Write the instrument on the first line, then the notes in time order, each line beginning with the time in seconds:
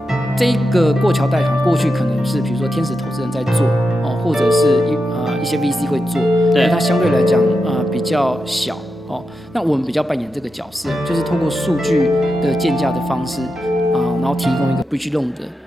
harp
Already playing: D2 A2 A3 D4 F4 C5 D5 F5
0.08 C2 C3 E5
0.54 A#3
0.96 G4
1.36 D4 D5
1.79 G3 C5
2.18 A#3
2.61 G4
3.03 D4
3.46 A#1 A#2 C5
3.90 A#3
4.33 A4 D5
4.79 D4
5.26 F3 G5
5.71 A#3
6.15 A4 F5
6.60 D4 E5
6.84 D5
7.03 A2 G3 E4 A4 C5
7.07 A1
10.84 D2 D3 D5
11.09 A#4
11.31 F3 C5
11.55 D5
11.78 A4 E5
12.00 G5
12.22 E4 F5
12.45 G5
12.68 D4 A5
13.12 F3
13.32 F5
13.56 A4 G5
14.01 E4
14.43 C2 C3 F5